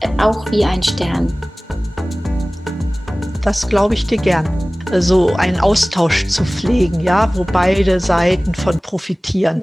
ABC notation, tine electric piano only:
X:1
M:4/4
L:1/16
Q:1/4=109
K:Ddor
V:1 name="Tine electric piano"
[F,A,CD] z2 [F,A,CD] z2 [F,A,CD] z6 z [E,G,B,D] z | [E,G,B,D] z2 [E,G,B,D] z2 [E,G,B,D] z6 z [E,G,B,D] z | [E,G,B,D] z2 [E,G,B,D] z2 [E,G,B,D] z6 z [E,G,B,D] z | [F,A,CD] z2 [F,A,CD] z2 [F,A,CD] z6 z [F,A,CD] z |]